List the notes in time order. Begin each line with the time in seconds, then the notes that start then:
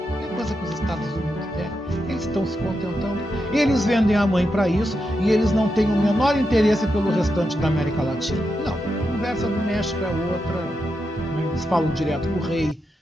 Already playing: A3 D4 F#4 A4 D5 A5
0.08 D2 F#3
0.27 D2 F#3
0.45 D2 E3
0.62 D2 F#3
0.80 D2 F#3
0.99 D2 E3
1.17 D2 F#3
1.35 D2 F#3
1.53 D2 E3
1.71 D2 F#3
1.87 E1 E2 G3 B3 E4 G4 B4 D5 E5
2.07 E2 F#3
2.24 E1 E2 G3
2.43 E2 E3
2.60 E1 E2 G3
2.93 E1 E2 G3 E4
3.14 E2 G3
3.28 E1 A4
3.32 E2 F#3
3.49 E2 G3
3.66 E1 E2 G3 F#5
3.85 E2 F#3
4.02 E1 E2 G3 G4
4.21 E2 G3
4.38 E1 E2 F#3
4.56 E2 G3
4.73 D2 A3 D4 F#4 D5 A5
4.91 D2 G3
5.09 D2 A3
5.26 D2 F#3
5.43 D2 A3 D4 D5
5.79 D2 A3 E4
5.98 D2 A3
6.16 D2 G3 D4
6.34 D2 A3
6.51 D2 A3
6.70 D2 G3
6.87 D2 A3 D4
7.05 D2 A3
7.22 D2 G3
7.41 D2 A3
7.57 E1 E2 G3 E4 G4 B4 E5
7.61 B3 E4 B4
7.77 E2 F#3
7.93 E1 E2 G3
8.12 E2 E3
8.29 E1 E2 G3 G4 A4
8.66 E1 E2 G3
8.83 E2 G3 D4
9.01 E1 E2 F#3 E4
9.19 E2 G3
9.37 E1 E2 G3
9.56 E2 F#3
9.73 E1 E2 G3 G4
9.92 E2 G3
10.09 E1 E2 F#3
10.27 E2 G3 F#4
10.44 E1 E2 G3 E4
10.64 E2 F#3
10.80 E1 E2 G3
10.99 E2 E3
11.17 E1 E2 G3
11.52 E1 E2 G3
11.71 E2 G3
11.87 E1 E2 F#3
12.07 E2 G3
12.24 E1 E2 G3
12.41 E2 F#3
12.59 E1 E2 G3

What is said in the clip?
Qualquer coisa que os Estados Unidos derem, eles estão se contentando. Eles vendem a mãe para isso e eles não têm o menor interesse pelo restante da América Latina. Não. Conversa do México é outra. Né? Eles falam direto com o rei